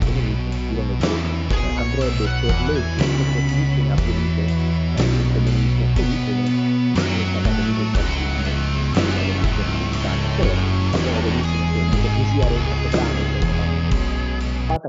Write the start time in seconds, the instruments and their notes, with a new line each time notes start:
0.01 picked electric bass B1, distorted electric guitar B2, string machine B3 F#4 C#5, kick, crash
0.52 crash
1.00 picked electric bass E2, distorted electric guitar E3, snare, crash
1.49 picked electric bass B1, distorted electric guitar B2, kick, crash
1.53 lead electric guitar G#4
1.78 lead electric guitar C#5
2.01 lead electric guitar E5, crash
2.26 lead electric guitar F#5
2.49 picked electric bass E2, distorted electric guitar E3, kick, crash
2.75 lead electric guitar G#5
2.98 picked electric bass C#2, distorted electric guitar C#3, lead electric guitar B5, snare, crash
3.49 crash
3.98 picked electric bass E2, distorted electric guitar E3, kick, crash
4.48 crash
4.97 picked electric bass B1, distorted electric guitar B2, snare, crash
5.47 crash
5.96 picked electric bass B2, distorted electric guitar B3, kick, crash
6.46 crash
6.95 picked electric bass F#2, distorted electric guitar F#3, lead electric guitar C#5 F#5, snare, crash
7.45 picked electric bass A2, distorted electric guitar A3, lead electric guitar C#5 F#5, kick, crash
7.95 picked electric bass C#1, distorted electric guitar C#2, string machine C#3 G#3 E4, lead electric guitar C#5 F#5, kick, crash
8.45 lead electric guitar G#4 E5, crash
8.94 picked electric bass F#1, distorted electric guitar F#2, lead electric guitar G#4 E5, snare, crash
9.44 picked electric bass C#1, distorted electric guitar C#2, lead electric guitar G#4 E5, kick, crash
9.93 lead electric guitar E4 C#5, crash
10.43 picked electric bass F#1, distorted electric guitar F#2, lead electric guitar E4 C#5, kick, crash
10.93 picked electric bass E1, distorted electric guitar E2, lead electric guitar E4 C#5, snare, crash
11.43 lead electric guitar G#4, crash
11.91 picked electric bass G#1, distorted electric guitar G#2, string machine C#4, kick, crash
12.42 picked electric bass C#1, distorted electric guitar C#2, kick, crash
12.92 snare, crash
13.42 picked electric bass E1, distorted electric guitar E2, kick, crash
13.91 picked electric bass B1, distorted electric guitar B2, kick, crash
14.40 crash